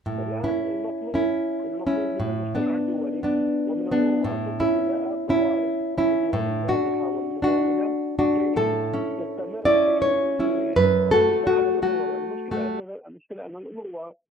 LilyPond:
\new Staff \with { instrumentName = "Nylon-string guitar" } { \time 3/4 \key a \major \tempo 4 = 85 << { r2. | r2. | r2. | r2. |
a'4. d''8 cis''4 | b'8 a'8 fis'4. r8 | } \\ { a,8 <cis' e'>4 <cis' e'>4 <cis' e'>8 | a,8 <b d'>4 <b d'>4 <b d'>8 | a,8 <cis' e'>4 <cis' e'>4 <cis' e'>8 | a,8 <d' fis'>4 <d' fis'>4 <d' fis'>8 |
a,8 <cis' e'>4 <cis' e'>4 <cis' e'>8 | fis,8 <a fis'>4 <a fis'>4 <a fis'>8 | } >> }